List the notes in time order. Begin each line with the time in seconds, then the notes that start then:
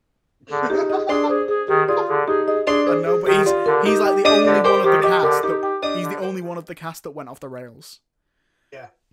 0.50 D3 G#4
0.70 D#4 G4 G#4
0.90 G#4 D#5
1.09 D4 G#4 C6
1.29 G#4 C5
1.48 G#4
1.68 D#3 G4 G#4
1.88 F4 G#4 D5
2.07 D3 G#4
2.27 D#4 G4 G#4
2.47 G#4 D#5
2.66 D4 G#4 C6
2.86 G#4 C5
3.06 G#4
3.26 D#3 G4 G#4
3.46 F4 D5
3.66 D3 G4 A#4
3.85 D#4 G4
4.05 G4 G5
4.25 D4 G4 D#5 D#6
4.45 D3 G4 D5
4.64 G4 A#4 C5 G5
4.84 D#3 G4
5.04 G4 D#5
5.23 D3 G4 A#4
5.43 D#4 G4
5.63 G4 G5
5.83 D4 G4 D#5 D#6
6.02 D3 G4 D5
6.22 G4 A#4 C5 G5
6.42 D#3 G4
6.62 G4 D#5